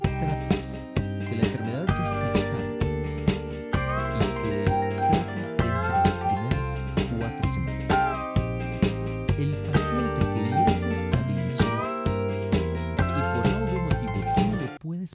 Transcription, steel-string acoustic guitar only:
\new Staff \with { instrumentName = "Steel-string acoustic guitar" } { \time 4/4 \key c \dorian \tempo 4 = 130 << { <g c' ees'>8 ees'8 ees'8 ees'8 g'8 c'4. | bes8 d'4 d'8 a'8 bes8 d'8 a'8 | bes8 e'8 bes'8 e'8 bes'8 bes4. | f'8 a'8 f'8 f'8 c'8 f'4. |
c'8 ees'8 g'8 ees'8 g'8 c'8 ees'8 g'8 | bes8 d'8 a'8 d'8 a'8 bes8 d'8 a'8 | bes8 e'8 bes'8 e'8 bes'8 bes8 e'8 bes'8 | d'16 f'16 a'8 a'8 a'8 a'8 f'4. | } \\ { c4 g4 g,4 bes,8 a,8 | g,4 g4 d4 g4 | c4 g4 g,4 d8 e8 | f4 c'4 c4 ees8 d8 |
c4 g4 g,4 g4 | g,4 g4 d4 g4 | c4 g4 g,4 g4 | f4 c'4 c4 ees8 d8 | } >> }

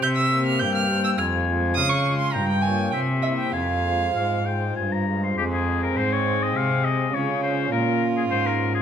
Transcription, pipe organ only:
<<
  \new Staff \with { instrumentName = "Pipe organ" } { \time 3/4 \key f \minor \tempo 4 = 103 r8 <bes g' c''>4 <bes g' c''>8 r8 <aes f' c''>8 | r8 <aes f' des''>8 r8 <bes f' des''>8 r8 <bes e' c''>8 | r8 <aes f' c''>4 <aes f' c''>4 <aes f' c''>8 | <aes c' aes'>2. |
<aes des' f'>2. | }
  \new Staff \with { instrumentName = "Pipe organ" } { \clef bass \time 3/4 \key f \minor c4 g,4 f,4 | des4 g,4 c4 | f,4 aes,4 g,4 | f,4 aes,4 c4 |
des4 bes,4 aes,4 | }
>>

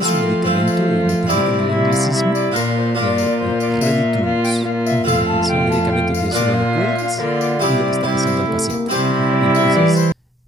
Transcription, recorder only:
\new Staff \with { instrumentName = "Recorder" } { \time 3/4 \key c \mixolydian \tempo 4 = 143 a'8 bes'8 c''4. r8 | d''4 e''8 f''8 e''8 d''8 | bes'8 c''8 d''4 c''8 d''8 | e''4 f''8 g''8 f''8 e''8 |
f''8 a''8 g''8 a''8 g''8 f''8 | d''8 f''8 e''8 f''8 bes'8 d''8 | d''4 c''4 r4 | c''4 d''8 e''8 d''8 c''8 | }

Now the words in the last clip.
es un medicamento, y me permiten el anglicismo, eh, eh, ready to use. Es un medicamento que solo lo cuelgas y ya le está pasando Sí, al claro. paciente. Y entonces